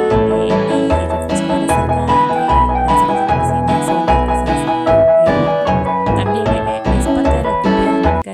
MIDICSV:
0, 0, Header, 1, 6, 480
1, 0, Start_track
1, 0, Tempo, 396563
1, 131, Time_signature, 4, 2, 24, 8
1, 9948, End_track
2, 0, Start_track
2, 0, Title_t, "Upright piano"
2, 0, Program_c, 0, 0
2, 127, Note_on_c, 0, 76, 89
2, 128, Note_on_c, 0, 73, 105
2, 134, Note_on_c, 0, 81, 117
2, 273, Note_off_c, 0, 73, 0
2, 273, Note_off_c, 0, 76, 0
2, 276, Note_off_c, 0, 81, 0
2, 360, Note_on_c, 0, 73, 91
2, 365, Note_on_c, 0, 76, 92
2, 371, Note_on_c, 0, 81, 99
2, 510, Note_off_c, 0, 73, 0
2, 512, Note_off_c, 0, 76, 0
2, 515, Note_off_c, 0, 81, 0
2, 601, Note_on_c, 0, 73, 94
2, 607, Note_on_c, 0, 76, 90
2, 609, Note_on_c, 0, 81, 103
2, 750, Note_off_c, 0, 73, 0
2, 753, Note_off_c, 0, 76, 0
2, 754, Note_off_c, 0, 81, 0
2, 842, Note_on_c, 0, 73, 92
2, 847, Note_on_c, 0, 76, 86
2, 851, Note_on_c, 0, 81, 103
2, 991, Note_off_c, 0, 73, 0
2, 993, Note_off_c, 0, 76, 0
2, 995, Note_off_c, 0, 81, 0
2, 1084, Note_on_c, 0, 73, 109
2, 1088, Note_on_c, 0, 76, 107
2, 1092, Note_on_c, 0, 81, 127
2, 1232, Note_off_c, 0, 73, 0
2, 1234, Note_off_c, 0, 76, 0
2, 1236, Note_off_c, 0, 81, 0
2, 1328, Note_on_c, 0, 73, 93
2, 1332, Note_on_c, 0, 76, 87
2, 1333, Note_on_c, 0, 81, 103
2, 1474, Note_off_c, 0, 73, 0
2, 1476, Note_off_c, 0, 76, 0
2, 1476, Note_off_c, 0, 81, 0
2, 1564, Note_on_c, 0, 73, 86
2, 1569, Note_on_c, 0, 76, 78
2, 1570, Note_on_c, 0, 81, 91
2, 1712, Note_off_c, 0, 73, 0
2, 1715, Note_off_c, 0, 76, 0
2, 1715, Note_off_c, 0, 81, 0
2, 1802, Note_on_c, 0, 76, 81
2, 1803, Note_on_c, 0, 73, 96
2, 1811, Note_on_c, 0, 81, 107
2, 1951, Note_off_c, 0, 73, 0
2, 1951, Note_off_c, 0, 76, 0
2, 1955, Note_off_c, 0, 81, 0
2, 2040, Note_on_c, 0, 71, 122
2, 2043, Note_on_c, 0, 76, 108
2, 2045, Note_on_c, 0, 80, 127
2, 2190, Note_off_c, 0, 71, 0
2, 2191, Note_off_c, 0, 76, 0
2, 2193, Note_off_c, 0, 80, 0
2, 2279, Note_on_c, 0, 71, 89
2, 2280, Note_on_c, 0, 76, 78
2, 2286, Note_on_c, 0, 80, 98
2, 2430, Note_off_c, 0, 71, 0
2, 2430, Note_off_c, 0, 76, 0
2, 2433, Note_off_c, 0, 80, 0
2, 2523, Note_on_c, 0, 71, 80
2, 2525, Note_on_c, 0, 76, 75
2, 2529, Note_on_c, 0, 80, 82
2, 2672, Note_off_c, 0, 71, 0
2, 2672, Note_off_c, 0, 76, 0
2, 2675, Note_off_c, 0, 80, 0
2, 2769, Note_on_c, 0, 71, 74
2, 2772, Note_on_c, 0, 76, 73
2, 2776, Note_on_c, 0, 80, 91
2, 2915, Note_off_c, 0, 71, 0
2, 2916, Note_off_c, 0, 76, 0
2, 2918, Note_off_c, 0, 80, 0
2, 3004, Note_on_c, 0, 71, 86
2, 3011, Note_on_c, 0, 76, 86
2, 3014, Note_on_c, 0, 80, 100
2, 3152, Note_off_c, 0, 71, 0
2, 3156, Note_off_c, 0, 76, 0
2, 3157, Note_off_c, 0, 80, 0
2, 3245, Note_on_c, 0, 71, 75
2, 3249, Note_on_c, 0, 76, 72
2, 3256, Note_on_c, 0, 80, 86
2, 3393, Note_off_c, 0, 71, 0
2, 3395, Note_off_c, 0, 76, 0
2, 3398, Note_off_c, 0, 80, 0
2, 3484, Note_on_c, 0, 71, 68
2, 3489, Note_on_c, 0, 76, 67
2, 3490, Note_on_c, 0, 80, 77
2, 3632, Note_off_c, 0, 71, 0
2, 3635, Note_off_c, 0, 76, 0
2, 3635, Note_off_c, 0, 80, 0
2, 3725, Note_on_c, 0, 71, 81
2, 3729, Note_on_c, 0, 76, 72
2, 3733, Note_on_c, 0, 80, 94
2, 3873, Note_off_c, 0, 71, 0
2, 3875, Note_off_c, 0, 76, 0
2, 3877, Note_off_c, 0, 80, 0
2, 3976, Note_on_c, 0, 71, 109
2, 3981, Note_on_c, 0, 80, 115
2, 3982, Note_on_c, 0, 76, 99
2, 4119, Note_off_c, 0, 71, 0
2, 4121, Note_off_c, 0, 76, 0
2, 4121, Note_off_c, 0, 80, 0
2, 4210, Note_on_c, 0, 71, 73
2, 4212, Note_on_c, 0, 76, 73
2, 4217, Note_on_c, 0, 80, 81
2, 4356, Note_off_c, 0, 71, 0
2, 4356, Note_off_c, 0, 76, 0
2, 4359, Note_off_c, 0, 80, 0
2, 4446, Note_on_c, 0, 71, 75
2, 4451, Note_on_c, 0, 76, 81
2, 4456, Note_on_c, 0, 80, 92
2, 4593, Note_off_c, 0, 71, 0
2, 4596, Note_off_c, 0, 76, 0
2, 4599, Note_off_c, 0, 80, 0
2, 4689, Note_on_c, 0, 71, 93
2, 4690, Note_on_c, 0, 76, 83
2, 4694, Note_on_c, 0, 80, 104
2, 4835, Note_off_c, 0, 71, 0
2, 4836, Note_off_c, 0, 76, 0
2, 4838, Note_off_c, 0, 80, 0
2, 4929, Note_on_c, 0, 71, 124
2, 4930, Note_on_c, 0, 76, 117
2, 4937, Note_on_c, 0, 80, 127
2, 5075, Note_off_c, 0, 71, 0
2, 5076, Note_off_c, 0, 76, 0
2, 5079, Note_off_c, 0, 80, 0
2, 5175, Note_on_c, 0, 71, 92
2, 5181, Note_on_c, 0, 76, 86
2, 5184, Note_on_c, 0, 80, 106
2, 5318, Note_off_c, 0, 71, 0
2, 5321, Note_off_c, 0, 76, 0
2, 5323, Note_off_c, 0, 80, 0
2, 5411, Note_on_c, 0, 71, 77
2, 5414, Note_on_c, 0, 76, 74
2, 5422, Note_on_c, 0, 80, 100
2, 5556, Note_off_c, 0, 71, 0
2, 5557, Note_off_c, 0, 76, 0
2, 5561, Note_off_c, 0, 80, 0
2, 5648, Note_on_c, 0, 71, 92
2, 5652, Note_on_c, 0, 76, 79
2, 5658, Note_on_c, 0, 80, 105
2, 5795, Note_off_c, 0, 71, 0
2, 5796, Note_off_c, 0, 76, 0
2, 5799, Note_off_c, 0, 80, 0
2, 5885, Note_on_c, 0, 71, 90
2, 5889, Note_on_c, 0, 76, 88
2, 5893, Note_on_c, 0, 80, 109
2, 6033, Note_off_c, 0, 71, 0
2, 6035, Note_off_c, 0, 76, 0
2, 6037, Note_off_c, 0, 80, 0
2, 6135, Note_on_c, 0, 71, 82
2, 6140, Note_on_c, 0, 76, 67
2, 6146, Note_on_c, 0, 80, 87
2, 6278, Note_off_c, 0, 71, 0
2, 6281, Note_off_c, 0, 76, 0
2, 6283, Note_off_c, 0, 80, 0
2, 6365, Note_on_c, 0, 71, 75
2, 6368, Note_on_c, 0, 76, 63
2, 6374, Note_on_c, 0, 80, 82
2, 6513, Note_off_c, 0, 71, 0
2, 6514, Note_off_c, 0, 76, 0
2, 6517, Note_off_c, 0, 80, 0
2, 6600, Note_on_c, 0, 71, 73
2, 6606, Note_on_c, 0, 76, 68
2, 6611, Note_on_c, 0, 80, 86
2, 6751, Note_off_c, 0, 71, 0
2, 6754, Note_off_c, 0, 76, 0
2, 6756, Note_off_c, 0, 80, 0
2, 6853, Note_on_c, 0, 71, 90
2, 6857, Note_on_c, 0, 76, 94
2, 6858, Note_on_c, 0, 80, 106
2, 6997, Note_off_c, 0, 71, 0
2, 6999, Note_off_c, 0, 76, 0
2, 7000, Note_off_c, 0, 80, 0
2, 7095, Note_on_c, 0, 71, 67
2, 7098, Note_on_c, 0, 76, 62
2, 7099, Note_on_c, 0, 80, 85
2, 7238, Note_off_c, 0, 71, 0
2, 7240, Note_off_c, 0, 76, 0
2, 7240, Note_off_c, 0, 80, 0
2, 7330, Note_on_c, 0, 71, 79
2, 7334, Note_on_c, 0, 76, 62
2, 7339, Note_on_c, 0, 80, 77
2, 7476, Note_off_c, 0, 71, 0
2, 7478, Note_off_c, 0, 76, 0
2, 7480, Note_off_c, 0, 80, 0
2, 7569, Note_on_c, 0, 71, 73
2, 7574, Note_on_c, 0, 76, 68
2, 7577, Note_on_c, 0, 80, 90
2, 7715, Note_off_c, 0, 71, 0
2, 7718, Note_off_c, 0, 76, 0
2, 7719, Note_off_c, 0, 80, 0
2, 7810, Note_on_c, 0, 73, 95
2, 7816, Note_on_c, 0, 76, 88
2, 7818, Note_on_c, 0, 81, 117
2, 7956, Note_off_c, 0, 73, 0
2, 7959, Note_off_c, 0, 76, 0
2, 7960, Note_off_c, 0, 81, 0
2, 8058, Note_on_c, 0, 73, 76
2, 8064, Note_on_c, 0, 76, 69
2, 8065, Note_on_c, 0, 81, 79
2, 8199, Note_off_c, 0, 73, 0
2, 8203, Note_off_c, 0, 76, 0
2, 8203, Note_off_c, 0, 81, 0
2, 8295, Note_on_c, 0, 73, 76
2, 8300, Note_on_c, 0, 76, 72
2, 8300, Note_on_c, 0, 81, 90
2, 8438, Note_off_c, 0, 73, 0
2, 8441, Note_off_c, 0, 76, 0
2, 8441, Note_off_c, 0, 81, 0
2, 8536, Note_on_c, 0, 73, 73
2, 8546, Note_on_c, 0, 76, 77
2, 8546, Note_on_c, 0, 81, 88
2, 8679, Note_off_c, 0, 73, 0
2, 8683, Note_off_c, 0, 81, 0
2, 8684, Note_off_c, 0, 76, 0
2, 8767, Note_on_c, 0, 73, 110
2, 8772, Note_on_c, 0, 76, 99
2, 8776, Note_on_c, 0, 81, 127
2, 8914, Note_off_c, 0, 73, 0
2, 8917, Note_off_c, 0, 76, 0
2, 8919, Note_off_c, 0, 81, 0
2, 9018, Note_on_c, 0, 73, 74
2, 9020, Note_on_c, 0, 76, 62
2, 9025, Note_on_c, 0, 81, 84
2, 9159, Note_off_c, 0, 73, 0
2, 9161, Note_off_c, 0, 76, 0
2, 9163, Note_off_c, 0, 81, 0
2, 9254, Note_on_c, 0, 73, 65
2, 9256, Note_on_c, 0, 76, 68
2, 9261, Note_on_c, 0, 81, 76
2, 9398, Note_off_c, 0, 73, 0
2, 9399, Note_off_c, 0, 76, 0
2, 9401, Note_off_c, 0, 81, 0
2, 9499, Note_on_c, 0, 73, 72
2, 9502, Note_on_c, 0, 76, 69
2, 9508, Note_on_c, 0, 81, 78
2, 9640, Note_off_c, 0, 73, 0
2, 9642, Note_off_c, 0, 76, 0
2, 9644, Note_off_c, 0, 81, 0
2, 9724, Note_on_c, 0, 71, 97
2, 9731, Note_on_c, 0, 76, 102
2, 9738, Note_on_c, 0, 80, 105
2, 9872, Note_off_c, 0, 71, 0
2, 9876, Note_off_c, 0, 76, 0
2, 9879, Note_off_c, 0, 80, 0
2, 9948, End_track
3, 0, Start_track
3, 0, Title_t, "Clean electric guitar"
3, 0, Program_c, 1, 27
3, 0, Note_on_c, 1, 69, 111
3, 1040, Note_off_c, 1, 69, 0
3, 2527, Note_on_c, 1, 83, 113
3, 2685, Note_off_c, 1, 83, 0
3, 2853, Note_on_c, 1, 79, 99
3, 2998, Note_off_c, 1, 79, 0
3, 3003, Note_on_c, 1, 83, 104
3, 3163, Note_off_c, 1, 83, 0
3, 3330, Note_on_c, 1, 79, 102
3, 3483, Note_off_c, 1, 79, 0
3, 3488, Note_on_c, 1, 83, 108
3, 3645, Note_off_c, 1, 83, 0
3, 3809, Note_on_c, 1, 79, 92
3, 3956, Note_off_c, 1, 79, 0
3, 3961, Note_on_c, 1, 80, 106
3, 4898, Note_off_c, 1, 80, 0
3, 5885, Note_on_c, 1, 76, 104
3, 6373, Note_off_c, 1, 76, 0
3, 6377, Note_on_c, 1, 74, 108
3, 6822, Note_off_c, 1, 74, 0
3, 6843, Note_on_c, 1, 73, 106
3, 7085, Note_off_c, 1, 73, 0
3, 7090, Note_on_c, 1, 71, 100
3, 7574, Note_on_c, 1, 68, 96
3, 7586, Note_off_c, 1, 71, 0
3, 7814, Note_off_c, 1, 68, 0
3, 7814, Note_on_c, 1, 69, 101
3, 8058, Note_off_c, 1, 69, 0
3, 8058, Note_on_c, 1, 67, 94
3, 8776, Note_off_c, 1, 67, 0
3, 9011, Note_on_c, 1, 71, 105
3, 9235, Note_off_c, 1, 71, 0
3, 9266, Note_on_c, 1, 69, 99
3, 9502, Note_off_c, 1, 69, 0
3, 9516, Note_on_c, 1, 69, 95
3, 9747, Note_off_c, 1, 69, 0
3, 9747, Note_on_c, 1, 71, 102
3, 9948, Note_off_c, 1, 71, 0
3, 9948, End_track
4, 0, Start_track
4, 0, Title_t, "Steel-string acoustic guitar"
4, 0, Program_c, 2, 25
4, 0, Note_on_c, 2, 59, 49
4, 122, Note_on_c, 2, 45, 96
4, 126, Note_off_c, 2, 59, 0
4, 600, Note_on_c, 2, 52, 89
4, 608, Note_on_c, 2, 55, 85
4, 621, Note_on_c, 2, 61, 100
4, 626, Note_on_c, 2, 64, 91
4, 831, Note_off_c, 2, 64, 0
4, 836, Note_off_c, 2, 52, 0
4, 840, Note_off_c, 2, 55, 0
4, 845, Note_on_c, 2, 64, 70
4, 846, Note_off_c, 2, 61, 0
4, 868, Note_on_c, 2, 61, 55
4, 1039, Note_off_c, 2, 45, 0
4, 1079, Note_off_c, 2, 64, 0
4, 1089, Note_on_c, 2, 40, 94
4, 1090, Note_off_c, 2, 61, 0
4, 1561, Note_on_c, 2, 52, 89
4, 1569, Note_on_c, 2, 55, 101
4, 1580, Note_on_c, 2, 61, 102
4, 1583, Note_on_c, 2, 64, 102
4, 1786, Note_off_c, 2, 64, 0
4, 1797, Note_off_c, 2, 52, 0
4, 1801, Note_off_c, 2, 55, 0
4, 1801, Note_on_c, 2, 64, 65
4, 1806, Note_off_c, 2, 61, 0
4, 1827, Note_on_c, 2, 61, 47
4, 2003, Note_off_c, 2, 40, 0
4, 2037, Note_off_c, 2, 64, 0
4, 2047, Note_on_c, 2, 40, 105
4, 2050, Note_off_c, 2, 61, 0
4, 2511, Note_on_c, 2, 50, 86
4, 2527, Note_on_c, 2, 56, 84
4, 2533, Note_on_c, 2, 59, 105
4, 2537, Note_on_c, 2, 64, 105
4, 2751, Note_off_c, 2, 64, 0
4, 2752, Note_off_c, 2, 50, 0
4, 2760, Note_off_c, 2, 56, 0
4, 2763, Note_off_c, 2, 59, 0
4, 2766, Note_on_c, 2, 64, 65
4, 2789, Note_on_c, 2, 59, 58
4, 2962, Note_off_c, 2, 40, 0
4, 3000, Note_off_c, 2, 64, 0
4, 3011, Note_off_c, 2, 59, 0
4, 3017, Note_on_c, 2, 47, 91
4, 3488, Note_on_c, 2, 50, 84
4, 3499, Note_on_c, 2, 56, 94
4, 3504, Note_on_c, 2, 59, 92
4, 3511, Note_on_c, 2, 64, 93
4, 3720, Note_off_c, 2, 50, 0
4, 3721, Note_off_c, 2, 64, 0
4, 3726, Note_off_c, 2, 56, 0
4, 3729, Note_off_c, 2, 59, 0
4, 3735, Note_on_c, 2, 64, 63
4, 3759, Note_on_c, 2, 59, 53
4, 3927, Note_off_c, 2, 47, 0
4, 3964, Note_off_c, 2, 64, 0
4, 3975, Note_on_c, 2, 40, 106
4, 3976, Note_off_c, 2, 59, 0
4, 4450, Note_on_c, 2, 50, 83
4, 4463, Note_on_c, 2, 56, 93
4, 4467, Note_on_c, 2, 59, 86
4, 4476, Note_on_c, 2, 64, 96
4, 4672, Note_off_c, 2, 64, 0
4, 4682, Note_off_c, 2, 50, 0
4, 4686, Note_on_c, 2, 64, 69
4, 4688, Note_off_c, 2, 56, 0
4, 4691, Note_off_c, 2, 59, 0
4, 4713, Note_on_c, 2, 59, 58
4, 4886, Note_off_c, 2, 40, 0
4, 4920, Note_off_c, 2, 64, 0
4, 4933, Note_off_c, 2, 59, 0
4, 4936, Note_on_c, 2, 47, 93
4, 5399, Note_on_c, 2, 50, 89
4, 5413, Note_on_c, 2, 56, 84
4, 5418, Note_on_c, 2, 59, 94
4, 5429, Note_on_c, 2, 64, 97
4, 5636, Note_off_c, 2, 64, 0
4, 5637, Note_off_c, 2, 50, 0
4, 5643, Note_off_c, 2, 56, 0
4, 5646, Note_off_c, 2, 59, 0
4, 5651, Note_on_c, 2, 64, 65
4, 5674, Note_on_c, 2, 59, 46
4, 5847, Note_off_c, 2, 47, 0
4, 5882, Note_off_c, 2, 64, 0
4, 5894, Note_off_c, 2, 59, 0
4, 5894, Note_on_c, 2, 40, 100
4, 6363, Note_on_c, 2, 50, 75
4, 6367, Note_on_c, 2, 56, 78
4, 6377, Note_on_c, 2, 59, 82
4, 6386, Note_on_c, 2, 64, 99
4, 6595, Note_off_c, 2, 64, 0
4, 6599, Note_off_c, 2, 50, 0
4, 6600, Note_off_c, 2, 56, 0
4, 6606, Note_off_c, 2, 59, 0
4, 6609, Note_on_c, 2, 64, 58
4, 6635, Note_on_c, 2, 59, 48
4, 6806, Note_off_c, 2, 40, 0
4, 6842, Note_off_c, 2, 64, 0
4, 6854, Note_off_c, 2, 59, 0
4, 6861, Note_on_c, 2, 42, 98
4, 7313, Note_off_c, 2, 42, 0
4, 7339, Note_on_c, 2, 44, 85
4, 7792, Note_off_c, 2, 44, 0
4, 7815, Note_on_c, 2, 45, 99
4, 8285, Note_on_c, 2, 52, 85
4, 8296, Note_on_c, 2, 55, 71
4, 8304, Note_on_c, 2, 61, 86
4, 8312, Note_on_c, 2, 64, 84
4, 8520, Note_off_c, 2, 52, 0
4, 8523, Note_off_c, 2, 64, 0
4, 8525, Note_off_c, 2, 55, 0
4, 8529, Note_off_c, 2, 61, 0
4, 8537, Note_on_c, 2, 64, 66
4, 8565, Note_on_c, 2, 61, 55
4, 8726, Note_off_c, 2, 45, 0
4, 8766, Note_off_c, 2, 64, 0
4, 8774, Note_on_c, 2, 40, 102
4, 8780, Note_off_c, 2, 61, 0
4, 9242, Note_on_c, 2, 52, 83
4, 9251, Note_on_c, 2, 55, 91
4, 9264, Note_on_c, 2, 61, 91
4, 9271, Note_on_c, 2, 64, 101
4, 9456, Note_off_c, 2, 64, 0
4, 9471, Note_on_c, 2, 64, 60
4, 9478, Note_off_c, 2, 52, 0
4, 9483, Note_off_c, 2, 55, 0
4, 9486, Note_off_c, 2, 61, 0
4, 9501, Note_on_c, 2, 61, 52
4, 9685, Note_off_c, 2, 40, 0
4, 9712, Note_off_c, 2, 64, 0
4, 9723, Note_on_c, 2, 40, 93
4, 9727, Note_off_c, 2, 61, 0
4, 9948, Note_off_c, 2, 40, 0
4, 9948, End_track
5, 0, Start_track
5, 0, Title_t, "Upright bass"
5, 0, Program_c, 3, 32
5, 130, Note_on_c, 3, 33, 105
5, 634, Note_off_c, 3, 33, 0
5, 1094, Note_on_c, 3, 40, 99
5, 1597, Note_off_c, 3, 40, 0
5, 2052, Note_on_c, 3, 28, 88
5, 2556, Note_off_c, 3, 28, 0
5, 3016, Note_on_c, 3, 35, 93
5, 3519, Note_off_c, 3, 35, 0
5, 3975, Note_on_c, 3, 28, 90
5, 4478, Note_off_c, 3, 28, 0
5, 4935, Note_on_c, 3, 35, 99
5, 5438, Note_off_c, 3, 35, 0
5, 5895, Note_on_c, 3, 32, 90
5, 6127, Note_off_c, 3, 32, 0
5, 6369, Note_on_c, 3, 30, 103
5, 6604, Note_off_c, 3, 30, 0
5, 6860, Note_on_c, 3, 28, 87
5, 7090, Note_off_c, 3, 28, 0
5, 7335, Note_on_c, 3, 32, 91
5, 7560, Note_off_c, 3, 32, 0
5, 7812, Note_on_c, 3, 33, 88
5, 8045, Note_off_c, 3, 33, 0
5, 8297, Note_on_c, 3, 35, 98
5, 8528, Note_off_c, 3, 35, 0
5, 8778, Note_on_c, 3, 37, 81
5, 9008, Note_off_c, 3, 37, 0
5, 9261, Note_on_c, 3, 39, 91
5, 9480, Note_off_c, 3, 39, 0
5, 9729, Note_on_c, 3, 40, 82
5, 9948, Note_off_c, 3, 40, 0
5, 9948, End_track
6, 0, Start_track
6, 0, Title_t, "Muted upright bass strokes"
6, 852, Note_on_c, 9, 29, 76
6, 973, Note_off_c, 9, 29, 0
6, 1817, Note_on_c, 9, 29, 65
6, 1938, Note_off_c, 9, 29, 0
6, 2777, Note_on_c, 9, 29, 80
6, 2898, Note_off_c, 9, 29, 0
6, 3735, Note_on_c, 9, 29, 74
6, 3856, Note_off_c, 9, 29, 0
6, 4695, Note_on_c, 9, 29, 79
6, 4816, Note_off_c, 9, 29, 0
6, 5657, Note_on_c, 9, 29, 78
6, 5778, Note_off_c, 9, 29, 0
6, 6133, Note_on_c, 9, 29, 75
6, 6254, Note_off_c, 9, 29, 0
6, 6616, Note_on_c, 9, 29, 83
6, 6737, Note_off_c, 9, 29, 0
6, 7098, Note_on_c, 9, 29, 74
6, 7219, Note_off_c, 9, 29, 0
6, 7568, Note_on_c, 9, 29, 71
6, 7689, Note_off_c, 9, 29, 0
6, 8055, Note_on_c, 9, 29, 80
6, 8176, Note_off_c, 9, 29, 0
6, 8540, Note_on_c, 9, 29, 75
6, 8661, Note_off_c, 9, 29, 0
6, 9025, Note_on_c, 9, 29, 70
6, 9146, Note_off_c, 9, 29, 0
6, 9498, Note_on_c, 9, 29, 39
6, 9619, Note_off_c, 9, 29, 0
6, 9948, End_track
0, 0, End_of_file